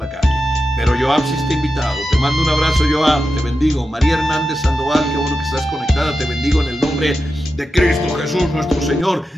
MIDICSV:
0, 0, Header, 1, 6, 480
1, 0, Start_track
1, 0, Tempo, 628931
1, 176, Time_signature, 6, 3, 24, 8
1, 6874, End_track
2, 0, Start_track
2, 0, Title_t, "Fiddle"
2, 0, Program_c, 0, 110
2, 176, Note_on_c, 0, 81, 93
2, 627, Note_off_c, 0, 81, 0
2, 659, Note_on_c, 0, 81, 81
2, 1387, Note_on_c, 0, 83, 90
2, 1399, Note_off_c, 0, 81, 0
2, 1631, Note_on_c, 0, 84, 99
2, 1642, Note_off_c, 0, 83, 0
2, 2586, Note_off_c, 0, 84, 0
2, 3065, Note_on_c, 0, 81, 98
2, 3512, Note_off_c, 0, 81, 0
2, 3538, Note_on_c, 0, 81, 94
2, 4262, Note_on_c, 0, 79, 84
2, 4273, Note_off_c, 0, 81, 0
2, 4505, Note_on_c, 0, 77, 84
2, 4516, Note_off_c, 0, 79, 0
2, 5460, Note_off_c, 0, 77, 0
2, 6874, End_track
3, 0, Start_track
3, 0, Title_t, "Grand piano"
3, 0, Program_c, 1, 0
3, 5934, Note_on_c, 1, 57, 91
3, 5937, Note_on_c, 1, 62, 77
3, 5940, Note_on_c, 1, 38, 75
3, 5941, Note_on_c, 1, 50, 72
3, 5943, Note_on_c, 1, 65, 81
3, 5947, Note_on_c, 1, 74, 92
3, 6081, Note_off_c, 1, 57, 0
3, 6082, Note_off_c, 1, 62, 0
3, 6085, Control_c, 1, 64, 127
3, 6086, Note_off_c, 1, 65, 0
3, 6088, Note_off_c, 1, 74, 0
3, 6164, Note_on_c, 1, 57, 69
3, 6170, Note_on_c, 1, 62, 64
3, 6175, Note_on_c, 1, 65, 66
3, 6180, Note_on_c, 1, 74, 81
3, 6316, Note_off_c, 1, 57, 0
3, 6319, Note_off_c, 1, 62, 0
3, 6321, Note_off_c, 1, 65, 0
3, 6324, Note_off_c, 1, 74, 0
3, 6404, Note_on_c, 1, 57, 68
3, 6413, Note_on_c, 1, 62, 64
3, 6417, Note_on_c, 1, 65, 62
3, 6418, Note_on_c, 1, 77, 72
3, 6555, Note_off_c, 1, 57, 0
3, 6560, Note_off_c, 1, 62, 0
3, 6562, Note_off_c, 1, 65, 0
3, 6563, Note_off_c, 1, 77, 0
3, 6645, Note_on_c, 1, 57, 77
3, 6650, Note_on_c, 1, 62, 68
3, 6657, Note_on_c, 1, 65, 73
3, 6660, Note_on_c, 1, 74, 89
3, 6795, Note_off_c, 1, 57, 0
3, 6798, Note_off_c, 1, 62, 0
3, 6802, Note_off_c, 1, 65, 0
3, 6803, Note_off_c, 1, 74, 0
3, 6874, Note_off_c, 1, 38, 0
3, 6874, Note_off_c, 1, 50, 0
3, 6874, End_track
4, 0, Start_track
4, 0, Title_t, "Twelve-string acoustic guitar"
4, 0, Program_c, 2, 25
4, 5933, Note_on_c, 2, 50, 73
4, 5935, Note_on_c, 2, 53, 76
4, 5940, Note_on_c, 2, 62, 80
4, 5942, Note_on_c, 2, 65, 81
4, 5943, Note_on_c, 2, 69, 91
4, 6165, Note_off_c, 2, 69, 0
4, 6171, Note_off_c, 2, 65, 0
4, 6174, Note_off_c, 2, 50, 0
4, 6174, Note_on_c, 2, 69, 57
4, 6175, Note_off_c, 2, 53, 0
4, 6177, Note_off_c, 2, 62, 0
4, 6181, Note_on_c, 2, 65, 54
4, 6191, Note_on_c, 2, 62, 48
4, 6408, Note_on_c, 2, 53, 61
4, 6409, Note_off_c, 2, 62, 0
4, 6414, Note_off_c, 2, 69, 0
4, 6415, Note_off_c, 2, 65, 0
4, 6419, Note_on_c, 2, 62, 56
4, 6424, Note_on_c, 2, 65, 63
4, 6431, Note_on_c, 2, 69, 59
4, 6644, Note_off_c, 2, 69, 0
4, 6647, Note_off_c, 2, 65, 0
4, 6651, Note_off_c, 2, 53, 0
4, 6653, Note_on_c, 2, 69, 84
4, 6656, Note_off_c, 2, 62, 0
4, 6656, Note_on_c, 2, 65, 76
4, 6663, Note_on_c, 2, 53, 73
4, 6664, Note_on_c, 2, 62, 70
4, 6667, Note_on_c, 2, 50, 66
4, 6874, Note_off_c, 2, 50, 0
4, 6874, Note_off_c, 2, 53, 0
4, 6874, Note_off_c, 2, 62, 0
4, 6874, Note_off_c, 2, 65, 0
4, 6874, Note_off_c, 2, 69, 0
4, 6874, End_track
5, 0, Start_track
5, 0, Title_t, "Upright bass"
5, 0, Program_c, 3, 32
5, 177, Note_on_c, 3, 36, 77
5, 723, Note_off_c, 3, 36, 0
5, 904, Note_on_c, 3, 36, 81
5, 1448, Note_off_c, 3, 36, 0
5, 1626, Note_on_c, 3, 36, 87
5, 2169, Note_off_c, 3, 36, 0
5, 2344, Note_on_c, 3, 36, 85
5, 2887, Note_off_c, 3, 36, 0
5, 3061, Note_on_c, 3, 38, 91
5, 3606, Note_off_c, 3, 38, 0
5, 3780, Note_on_c, 3, 38, 86
5, 4324, Note_off_c, 3, 38, 0
5, 4493, Note_on_c, 3, 38, 93
5, 5040, Note_off_c, 3, 38, 0
5, 5211, Note_on_c, 3, 38, 90
5, 5757, Note_off_c, 3, 38, 0
5, 5934, Note_on_c, 3, 38, 87
5, 6297, Note_off_c, 3, 38, 0
5, 6413, Note_on_c, 3, 38, 86
5, 6595, Note_off_c, 3, 38, 0
5, 6651, Note_on_c, 3, 38, 87
5, 6874, Note_off_c, 3, 38, 0
5, 6874, End_track
6, 0, Start_track
6, 0, Title_t, "Drums"
6, 173, Note_on_c, 9, 42, 78
6, 177, Note_on_c, 9, 36, 93
6, 250, Note_off_c, 9, 42, 0
6, 253, Note_off_c, 9, 36, 0
6, 421, Note_on_c, 9, 42, 58
6, 497, Note_off_c, 9, 42, 0
6, 661, Note_on_c, 9, 36, 73
6, 661, Note_on_c, 9, 42, 54
6, 737, Note_off_c, 9, 36, 0
6, 738, Note_off_c, 9, 42, 0
6, 900, Note_on_c, 9, 38, 103
6, 900, Note_on_c, 9, 42, 77
6, 976, Note_off_c, 9, 38, 0
6, 976, Note_off_c, 9, 42, 0
6, 1147, Note_on_c, 9, 42, 53
6, 1224, Note_off_c, 9, 42, 0
6, 1388, Note_on_c, 9, 42, 53
6, 1464, Note_off_c, 9, 42, 0
6, 1624, Note_on_c, 9, 36, 101
6, 1626, Note_on_c, 9, 42, 76
6, 1701, Note_off_c, 9, 36, 0
6, 1702, Note_off_c, 9, 42, 0
6, 1868, Note_on_c, 9, 42, 50
6, 1944, Note_off_c, 9, 42, 0
6, 2106, Note_on_c, 9, 36, 71
6, 2108, Note_on_c, 9, 42, 55
6, 2182, Note_off_c, 9, 36, 0
6, 2184, Note_off_c, 9, 42, 0
6, 2345, Note_on_c, 9, 38, 103
6, 2345, Note_on_c, 9, 42, 68
6, 2422, Note_off_c, 9, 38, 0
6, 2422, Note_off_c, 9, 42, 0
6, 2582, Note_on_c, 9, 42, 54
6, 2659, Note_off_c, 9, 42, 0
6, 2824, Note_on_c, 9, 42, 59
6, 2900, Note_off_c, 9, 42, 0
6, 3063, Note_on_c, 9, 36, 104
6, 3063, Note_on_c, 9, 42, 75
6, 3139, Note_off_c, 9, 36, 0
6, 3139, Note_off_c, 9, 42, 0
6, 3305, Note_on_c, 9, 42, 54
6, 3382, Note_off_c, 9, 42, 0
6, 3541, Note_on_c, 9, 42, 63
6, 3542, Note_on_c, 9, 36, 73
6, 3617, Note_off_c, 9, 42, 0
6, 3618, Note_off_c, 9, 36, 0
6, 3777, Note_on_c, 9, 38, 100
6, 3777, Note_on_c, 9, 42, 77
6, 3853, Note_off_c, 9, 38, 0
6, 3853, Note_off_c, 9, 42, 0
6, 4019, Note_on_c, 9, 42, 58
6, 4095, Note_off_c, 9, 42, 0
6, 4252, Note_on_c, 9, 42, 62
6, 4329, Note_off_c, 9, 42, 0
6, 4492, Note_on_c, 9, 42, 86
6, 4496, Note_on_c, 9, 36, 101
6, 4568, Note_off_c, 9, 42, 0
6, 4572, Note_off_c, 9, 36, 0
6, 4734, Note_on_c, 9, 42, 63
6, 4811, Note_off_c, 9, 42, 0
6, 4972, Note_on_c, 9, 42, 59
6, 4974, Note_on_c, 9, 36, 74
6, 5048, Note_off_c, 9, 42, 0
6, 5050, Note_off_c, 9, 36, 0
6, 5209, Note_on_c, 9, 38, 100
6, 5209, Note_on_c, 9, 42, 79
6, 5285, Note_off_c, 9, 38, 0
6, 5285, Note_off_c, 9, 42, 0
6, 5451, Note_on_c, 9, 42, 60
6, 5528, Note_off_c, 9, 42, 0
6, 5690, Note_on_c, 9, 42, 58
6, 5766, Note_off_c, 9, 42, 0
6, 5930, Note_on_c, 9, 49, 84
6, 5933, Note_on_c, 9, 36, 109
6, 6006, Note_off_c, 9, 49, 0
6, 6010, Note_off_c, 9, 36, 0
6, 6169, Note_on_c, 9, 42, 55
6, 6245, Note_off_c, 9, 42, 0
6, 6407, Note_on_c, 9, 42, 58
6, 6483, Note_off_c, 9, 42, 0
6, 6649, Note_on_c, 9, 38, 104
6, 6649, Note_on_c, 9, 42, 81
6, 6651, Note_on_c, 9, 36, 76
6, 6726, Note_off_c, 9, 38, 0
6, 6726, Note_off_c, 9, 42, 0
6, 6727, Note_off_c, 9, 36, 0
6, 6874, End_track
0, 0, End_of_file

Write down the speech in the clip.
la calle. Pero Joab sí está invitado. Te mando un abrazo, Joab. Te bendigo. María Hernández Sandoval, qué bueno que estás conectada. Te bendigo en el nombre de Cristo Jesús, nuestro Señor.